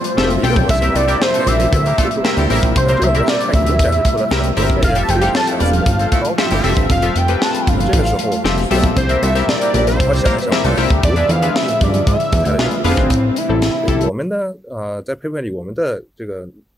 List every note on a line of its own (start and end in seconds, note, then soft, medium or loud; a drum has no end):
0.00 0.65 F3 medium
0.00 8.93 G3 medium
0.00 0.65 A3 medium
0.00 0.65 F4 loud
0.00 0.40 C5 medium
0.04 closed hi-hat soft
0.17 0.38 F1 loud
0.17 0.36 C4 loud
0.17 0.36 F4 medium
0.17 0.36 G4 medium
0.17 0.36 A4 medium
0.17 0.36 E5 loud
0.17 snare loud
0.17 muted conga soft
0.17 high conga medium
0.30 closed hi-hat soft
0.30 muted conga soft
0.30 high conga medium
0.43 0.64 B1 loud
0.43 0.69 C4 medium
0.43 0.69 F4 medium
0.43 0.69 G4 medium
0.43 0.69 A4 medium
0.43 0.69 G5 loud
0.43 open hi-hat medium
0.56 kick loud
0.56 closed hi-hat soft
0.69 0.90 C2 loud
0.69 4.79 C3 medium
0.69 4.79 A#3 medium
0.69 4.79 E4 medium
0.69 0.97 E5 loud
0.69 kick loud
0.69 closed hi-hat medium
0.69 low conga medium
0.82 1.00 C4 medium
0.82 1.00 E4 medium
0.82 1.00 G4 medium
0.82 1.00 A#4 medium
0.82 1.01 E5 medium
0.82 closed hi-hat medium
0.82 muted conga soft
0.95 1.16 C2 loud
0.95 1.05 A3 medium
0.95 1.05 D4 medium
0.95 1.05 F4 medium
0.95 1.05 A4 loud
0.95 1.23 D5 loud
0.95 closed hi-hat medium
1.07 1.18 G3 medium
1.07 1.81 C4 medium
1.07 1.18 C4 medium
1.07 1.81 E4 medium
1.07 1.18 E4 medium
1.07 1.18 G4 medium
1.07 1.81 G4 medium
1.07 1.81 A#4 medium
1.07 1.82 E5 medium
1.07 closed hi-hat medium
1.07 high conga medium
1.21 1.49 C5 loud
1.21 snare loud
1.21 muted conga soft
1.34 1.44 A3 medium
1.34 1.44 D4 medium
1.34 1.44 F4 medium
1.34 1.44 A4 medium
1.34 closed hi-hat medium
1.34 muted conga soft
1.47 1.67 A#1 loud
1.47 1.57 C4 medium
1.47 1.57 E4 medium
1.47 1.57 G4 medium
1.47 1.57 C5 medium
1.47 2.50 E5 loud
1.47 closed hi-hat medium
1.47 high conga medium
1.47 low conga medium
1.59 closed hi-hat medium
1.59 low conga medium
1.72 1.93 D2 loud
1.72 kick loud
1.72 closed hi-hat medium
1.86 1.96 A#3 medium
1.86 1.96 E4 medium
1.86 1.96 G4 medium
1.86 1.96 A#4 medium
1.86 closed hi-hat soft
1.98 2.09 A3 medium
1.98 2.09 D4 medium
1.98 2.09 F4 medium
1.98 2.09 A4 loud
1.98 kick medium
1.98 closed hi-hat medium
1.98 high conga medium
2.11 closed hi-hat soft
2.24 2.42 C4 loud
2.24 2.43 E4 medium
2.24 2.43 G4 medium
2.24 2.43 A#4 medium
2.24 2.43 E5 loud
2.24 snare loud
2.24 high conga medium
2.37 2.47 D2 loud
2.37 2.58 G3 loud
2.37 2.58 C4 loud
2.37 2.58 E4 loud
2.37 2.58 G4 loud
2.37 closed hi-hat soft
2.37 muted conga soft
2.37 high conga medium
2.50 2.60 A1 medium
2.50 2.77 C4 medium
2.50 2.78 E4 medium
2.50 2.78 G4 medium
2.50 2.78 A#4 medium
2.50 2.78 E5 loud
2.50 open hi-hat medium
2.63 2.73 A#1 loud
2.63 kick loud
2.63 closed hi-hat medium
2.75 2.97 C2 loud
2.75 3.05 C5 loud
2.75 kick loud
2.75 closed hi-hat loud
2.75 muted conga soft
2.75 low conga medium
2.88 3.07 C4 medium
2.88 3.07 E4 medium
2.88 3.07 G4 medium
2.88 3.07 A#4 medium
2.88 3.07 C5 loud
2.88 closed hi-hat medium
2.88 muted conga soft
3.02 3.22 C2 loud
3.02 3.30 E5 loud
3.02 closed hi-hat medium
3.14 3.88 C4 medium
3.14 3.88 E4 medium
3.14 3.88 G4 medium
3.14 3.88 A#4 medium
3.14 3.89 E5 medium
3.14 closed hi-hat medium
3.14 high conga medium
3.28 3.54 D5 loud
3.28 snare loud
3.28 muted conga soft
3.40 closed hi-hat medium
3.40 muted conga soft
3.54 3.81 D2 loud
3.54 4.54 E5 loud
3.54 kick loud
3.54 closed hi-hat medium
3.54 high conga medium
3.54 low conga medium
3.66 closed hi-hat medium
3.66 low conga medium
3.79 4.00 E2 loud
3.79 kick loud
3.79 closed hi-hat medium
3.79 muted conga soft
3.92 closed hi-hat soft
4.05 kick medium
4.05 closed hi-hat medium
4.05 high conga medium
4.18 closed hi-hat soft
4.31 4.52 C2 loud
4.31 4.49 C4 medium
4.31 4.49 E4 medium
4.31 4.50 G4 medium
4.31 4.50 A#4 medium
4.31 4.50 E5 loud
4.31 snare loud
4.31 muted conga soft
4.31 high conga medium
4.44 closed hi-hat medium
4.44 muted conga soft
4.44 high conga medium
4.57 4.84 G1 medium
4.57 4.83 C4 loud
4.57 4.83 E4 medium
4.57 4.83 G4 medium
4.57 4.83 A#4 medium
4.57 4.83 E5 loud
4.57 open hi-hat medium
4.70 kick medium
4.70 closed hi-hat soft
4.82 5.04 F1 loud
4.82 8.93 F3 medium
4.82 8.93 A3 medium
4.82 8.93 F4 loud
4.82 5.02 F5 loud
4.82 kick loud
4.82 closed hi-hat medium
4.82 muted conga soft
4.82 low conga medium
4.95 5.14 C4 medium
4.95 5.14 F4 medium
4.95 5.14 G4 medium
4.95 5.14 A4 medium
4.95 5.14 E5 medium
4.95 closed hi-hat medium
5.03 5.11 A5 medium
5.08 5.30 F1 loud
5.08 5.19 A3 medium
5.08 5.19 C4 medium
5.08 5.19 E4 medium
5.08 5.19 A4 medium
5.08 5.35 G5 medium
5.08 closed hi-hat medium
5.21 5.32 G3 medium
5.21 5.32 C4 medium
5.21 5.95 C4 medium
5.21 5.32 E4 medium
5.21 5.95 F4 medium
5.21 5.32 G4 loud
5.21 5.95 G4 medium
5.21 5.95 A4 medium
5.21 5.95 F5 medium
5.21 closed hi-hat medium
5.21 high conga medium
5.35 5.48 A5 loud
5.35 snare loud
5.47 5.58 A3 medium
5.47 5.58 C4 medium
5.47 5.58 E4 medium
5.47 5.58 A4 medium
5.47 closed hi-hat medium
5.60 5.81 E1 loud
5.60 5.70 D4 medium
5.60 5.70 G4 medium
5.60 5.70 B4 medium
5.60 5.70 D5 loud
5.60 6.61 F5 medium
5.60 closed hi-hat medium
5.60 high conga medium
5.60 low conga medium
5.73 closed hi-hat medium
5.73 low conga medium
5.86 6.07 G1 loud
5.86 kick loud
5.86 closed hi-hat medium
5.86 muted conga soft
5.99 6.10 C4 medium
5.99 6.09 G4 medium
5.99 6.10 A4 medium
5.99 6.10 C5 medium
5.99 closed hi-hat soft
6.12 6.22 A3 medium
6.12 6.23 C4 medium
6.12 6.23 E4 medium
6.12 6.22 A4 medium
6.12 kick medium
6.12 closed hi-hat medium
6.12 high conga medium
6.25 closed hi-hat soft
6.38 6.56 C4 loud
6.38 6.56 F4 medium
6.38 6.57 G4 medium
6.38 6.57 A4 medium
6.38 6.57 E5 loud
6.38 snare loud
6.38 muted conga soft
6.38 high conga medium
6.51 6.61 G1 medium
6.51 6.72 G3 loud
6.51 6.72 C4 loud
6.51 6.72 E4 loud
6.51 6.72 G4 loud
6.51 closed hi-hat soft
6.51 muted conga soft
6.51 high conga medium
6.64 6.74 F1 loud
6.64 6.91 C4 loud
6.64 6.91 F4 medium
6.64 6.91 G4 medium
6.64 6.92 A4 medium
6.64 6.92 E5 loud
6.64 open hi-hat medium
6.77 6.87 G1 loud
6.77 kick loud
6.77 closed hi-hat medium
6.89 7.10 F1 loud
6.89 7.19 F5 loud
6.89 kick loud
6.89 closed hi-hat loud
6.89 low conga medium
7.02 7.21 C4 medium
7.02 7.21 F4 medium
7.02 7.21 G4 medium
7.02 7.21 A4 medium
7.02 7.21 E5 medium
7.02 closed hi-hat medium
7.02 muted conga soft
7.16 7.36 F1 loud
7.16 7.44 G5 loud
7.16 closed hi-hat medium
7.28 8.02 C4 medium
7.28 8.02 F4 medium
7.28 8.02 G4 medium
7.28 8.02 A4 medium
7.28 8.02 B4 loud
7.28 closed hi-hat medium
7.28 high conga medium
7.42 7.63 A5 loud
7.42 snare loud
7.54 closed hi-hat medium
7.54 muted conga soft
7.61 7.70 G5 medium
7.67 7.88 G1 medium
7.67 8.71 F5 loud
7.67 kick loud
7.67 closed hi-hat medium
7.67 high conga medium
7.67 low conga medium
7.80 closed hi-hat medium
7.80 low conga medium
7.93 8.14 A1 loud
7.93 kick loud
7.93 closed hi-hat medium
7.93 muted conga soft
8.06 closed hi-hat soft
8.06 muted conga soft
8.19 closed hi-hat medium
8.19 high conga medium
8.32 closed hi-hat soft
8.44 8.66 F1 loud
8.44 8.63 C4 loud
8.44 8.63 F4 medium
8.44 8.63 G4 medium
8.44 8.63 A4 medium
8.44 8.64 E5 medium
8.44 snare loud
8.44 muted conga soft
8.44 high conga medium
8.57 closed hi-hat soft
8.57 muted conga soft
8.57 high conga medium
8.71 8.92 B1 loud
8.71 8.97 C4 loud
8.71 8.97 F4 medium
8.71 8.97 G4 medium
8.71 8.97 A4 medium
8.71 8.97 E5 loud
8.71 open hi-hat medium
8.84 kick loud
8.84 closed hi-hat medium
8.96 9.17 C2 loud
8.96 11.01 C3 medium
8.96 11.01 G3 medium
8.96 11.01 A#3 medium
8.96 9.24 C5 loud
8.96 13.06 E5 medium
8.96 kick loud
8.96 closed hi-hat loud
8.96 low conga medium
9.09 9.28 C4 medium
9.09 9.28 E4 medium
9.09 9.28 G4 medium
9.09 9.28 A#4 medium
9.09 9.28 E5 loud
9.09 closed hi-hat medium
9.09 muted conga soft
9.22 9.43 C2 loud
9.22 9.33 A3 medium
9.22 9.33 D4 medium
9.22 9.33 F4 medium
9.22 9.33 A4 medium
9.22 9.50 E5 loud
9.22 closed hi-hat medium
9.35 9.46 G3 medium
9.35 10.09 C4 medium
9.35 9.46 C4 medium
9.35 10.09 E4 medium
9.35 9.46 E4 medium
9.35 10.09 G4 medium
9.35 9.46 G4 loud
9.35 10.09 A#4 medium
9.35 10.09 E5 medium
9.35 closed hi-hat medium
9.35 high conga medium
9.49 9.87 D5 loud
9.49 snare loud
9.61 9.72 A#3 medium
9.61 9.71 E4 medium
9.61 9.72 G4 medium
9.61 9.72 A#4 medium
9.61 closed hi-hat medium
9.74 10.02 A#1 medium
9.74 9.84 D4 medium
9.74 9.84 G4 medium
9.74 9.84 A#4 medium
9.74 9.84 D5 loud
9.74 closed hi-hat medium
9.74 high conga medium
9.74 low conga medium
9.87 10.50 C5 medium
9.87 closed hi-hat medium
9.87 low conga medium
10.00 10.21 C2 loud
10.00 kick loud
10.00 closed hi-hat medium
10.13 10.23 C4 medium
10.13 10.23 E4 medium
10.13 10.23 G4 medium
10.13 10.23 C5 medium
10.13 closed hi-hat soft
10.26 10.36 A#3 loud
10.26 10.36 E4 loud
10.26 10.36 G4 medium
10.26 10.36 A#4 loud
10.26 kick medium
10.26 closed hi-hat medium
10.26 high conga medium
10.38 closed hi-hat soft
10.50 10.70 C4 medium
10.50 10.70 E4 medium
10.50 10.70 G4 medium
10.50 10.74 A#4 medium
10.50 10.70 A#4 medium
10.50 10.70 E5 loud
10.50 snare medium
10.50 high conga medium
10.64 10.75 C2 medium
10.64 10.85 A3 medium
10.64 10.85 D4 loud
10.64 10.85 F4 medium
10.64 10.85 A4 loud
10.64 closed hi-hat soft
10.64 high conga medium
10.77 10.88 C2 medium
10.77 11.03 C4 medium
10.77 11.03 E4 medium
10.77 11.03 G4 loud
10.77 11.04 A#4 medium
10.77 11.04 E5 loud
10.77 open hi-hat medium
10.90 11.01 D2 medium
10.90 kick loud
10.90 closed hi-hat medium
11.03 11.24 E2 loud
11.03 13.08 D3 medium
11.03 13.08 F3 medium
11.03 13.08 G#3 medium
11.03 11.32 D5 loud
11.03 kick loud
11.03 closed hi-hat medium
11.03 muted conga soft
11.03 low conga medium
11.16 11.35 D4 medium
11.16 11.35 F4 medium
11.16 11.35 G#4 medium
11.16 11.35 B4 medium
11.16 11.35 E5 medium
11.16 closed hi-hat medium
11.16 muted conga soft
11.29 11.50 E2 loud
11.29 11.58 F5 loud
11.29 closed hi-hat medium
11.42 12.16 D4 medium
11.42 12.16 F4 medium
11.42 12.16 G#4 medium
11.42 12.16 B4 medium
11.42 12.16 E5 medium
11.42 closed hi-hat medium
11.42 high conga medium
11.56 11.85 E5 loud
11.56 snare loud
11.56 muted conga soft
11.68 closed hi-hat medium
11.81 12.02 G2 loud
11.81 12.08 D5 loud
11.81 kick medium
11.81 closed hi-hat medium
11.81 high conga medium
11.81 low conga medium
11.94 closed hi-hat medium
11.94 low conga medium
12.07 12.17 G#2 loud
12.07 12.81 E5 loud
12.07 kick loud
12.07 closed hi-hat medium
12.20 closed hi-hat soft
12.32 12.43 E2 medium
12.32 kick medium
12.32 closed hi-hat medium
12.32 high conga medium
12.45 12.56 D2 medium
12.45 closed hi-hat soft
12.58 12.69 B1 medium
12.58 12.77 D4 medium
12.58 12.77 F4 medium
12.58 12.77 G#4 medium
12.58 12.77 B4 medium
12.58 12.77 F5 medium
12.58 snare loud
12.58 muted conga soft
12.58 high conga medium
12.71 closed hi-hat soft
12.71 muted conga soft
12.71 high conga medium
12.84 12.95 F1 loud
12.84 13.39 C4 loud
12.84 13.10 D4 loud
12.84 13.10 F4 medium
12.84 13.10 G#4 medium
12.84 13.11 B4 medium
12.84 13.11 F5 loud
12.84 open hi-hat medium
12.97 13.08 G#1 loud
12.97 kick medium
12.97 closed hi-hat medium
13.10 13.31 A1 loud
13.10 14.10 C3 medium
13.10 14.10 G3 medium
13.10 14.10 A3 medium
13.10 14.10 E4 loud
13.10 kick loud
13.10 closed hi-hat medium
13.10 muted conga soft
13.10 low conga medium
13.24 muted conga soft
13.36 14.10 E4 medium
13.36 closed hi-hat medium
13.49 13.70 A1 loud
13.49 13.77 G3 medium
13.49 13.77 C4 medium
13.49 13.77 E4 medium
13.49 13.77 A4 medium
13.49 high conga medium
13.62 snare loud
13.62 closed hi-hat medium
13.62 muted conga soft
13.75 muted conga soft
13.88 14.09 C2 medium
13.88 14.10 G3 medium
13.88 14.10 C4 medium
13.88 14.10 E4 medium
13.88 14.10 A4 medium
13.88 kick medium
13.88 closed hi-hat medium
13.88 high conga medium
13.88 low conga medium
14.01 closed hi-hat soft